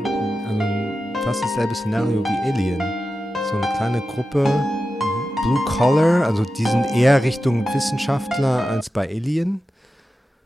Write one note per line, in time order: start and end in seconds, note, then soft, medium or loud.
0.04 1.93 G#3 medium
0.04 1.94 C4 medium
0.04 0.14 C#4 soft
0.04 1.94 G4 medium
0.04 1.95 A#4 medium
0.04 0.62 G5 medium
0.12 1.97 D4 medium
0.60 1.17 F5 medium
1.15 1.43 C5 medium
1.42 2.21 A#5 loud
1.97 4.14 G3 medium
1.97 4.14 D4 medium
1.97 4.14 D#4 medium
1.97 4.15 A#4 medium
2.25 2.82 G5 loud
2.80 3.31 F5 medium
3.35 3.63 C5 loud
3.63 4.48 G5 loud
4.44 6.62 G3 medium
4.44 6.61 G#3 medium
4.44 6.62 C4 medium
4.44 6.62 D4 medium
4.44 6.62 A#4 medium
4.44 5.02 G#5 loud
5.01 5.38 C6 loud
5.37 5.56 A#5 loud
5.56 5.77 C6 loud
5.78 5.83 A5 medium
5.83 6.68 A#5 loud
6.65 8.81 G3 medium
6.65 8.81 G#3 medium
6.65 8.81 C4 medium
6.65 8.81 D4 medium
6.65 8.81 C5 medium
6.65 7.69 G5 loud
7.66 8.54 G#5 medium
8.31 8.37 F5 loud
8.58 8.81 D#5 medium